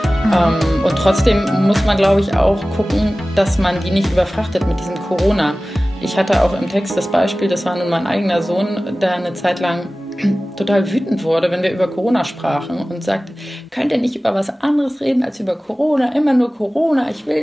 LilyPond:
<<
  \new Staff \with { instrumentName = "Analog polysynth" } { \time 4/4 \key e \major \tempo 4 = 105 fis''8 r16 e''16 r16 cis''16 r16 e''16 e''8 fis''16 r8. e''16 r16 | r1 | r1 | r1 |
r1 | r1 | }
  \new Staff \with { instrumentName = "Analog synth lead" } { \time 4/4 \key e \major e''8 dis''8 cis''8 dis''8 e''4. r8 | r1 | r1 | r1 |
r1 | r1 | }
  \new Staff \with { instrumentName = "String machine" } { \time 4/4 \key e \major << { <cis cis' gis'>1 | <e e' b'>1 | <fis cis' a'>1 | <gis dis'>1 |
<cis cis' gis'>1 | <e e' gis' b'>1 | } \\ { e'1 | gis''1~ | gis''1 | b1 |
e'1 | r1 | } >> }
  \new Staff \with { instrumentName = "Grand piano" } { \time 4/4 \key e \major <gis cis' e' gis'>1 | <gis b e' gis'>1 | <a cis' fis' a'>2~ <a cis' fis' a'>8 <a cis' fis' a'>4. | <gis b dis' gis'>2~ <gis b dis' gis'>8 <gis b dis' gis'>4. |
r1 | r1 | }
  \new Staff \with { instrumentName = "FM bass" } { \clef bass \time 4/4 \key e \major cis,8 cis,8 cis,8 cis,8 cis,8 cis8 cis,8 dis,8 | e,8 e,8 e,8 e,8 e,8 e,8 e,8 e,8 | r1 | r1 |
r1 | r1 | }
  \new DrumStaff \with { instrumentName = "Drums" } \drummode { \time 4/4 <hh bd>8 hh8 <hh bd sn>8 hh8 <hh bd>8 hh8 <hc hh bd sn>8 hho8 | bd4 <bd sn>4 bd4 <bd sn>4 | bd4 <bd sn>4 bd4 <bd sn>4 | r4 r4 r4 r4 |
r4 r4 r4 r4 | r4 r4 r4 r4 | }
>>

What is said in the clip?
Mhm. Ähm, und trotzdem muss man, glaube ich, auch gucken, dass man die nicht überfrachtet mit diesem Corona. Ich hatte auch im Text das Beispiel, das war nun mein eigener Sohn, der eine Zeit lang total wütend wurde, wenn wir über Corona sprachen und sagte, könnt ihr nicht über was anderes reden als über Corona, immer nur Corona, ich will